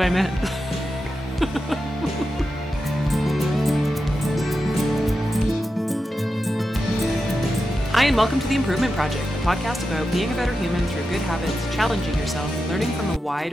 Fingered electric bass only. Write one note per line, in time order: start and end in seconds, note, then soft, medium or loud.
0.03 1.00 C2 loud
1.04 1.35 C2 medium
1.38 2.02 D2 medium
2.05 2.69 D2 medium
2.73 3.70 D2 loud
3.74 4.04 D2 medium
4.08 4.71 A1 loud
4.75 5.38 A1 medium
6.76 7.06 G1 loud
7.09 8.11 G1 loud
8.11 8.41 D2 loud
8.44 8.75 G1 loud
8.78 9.41 G1 medium
9.44 9.75 A#1 medium
9.78 10.79 A#1 medium
10.79 11.09 F2 loud
11.12 11.43 A#1 loud
11.45 12.09 A#1 medium
12.13 12.44 D#2 loud
12.46 13.16 D#2 medium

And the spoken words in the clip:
I meant. Hi, and welcome to The Improvement Project, a podcast about being a better human through good habits, challenging yourself, learning from a wide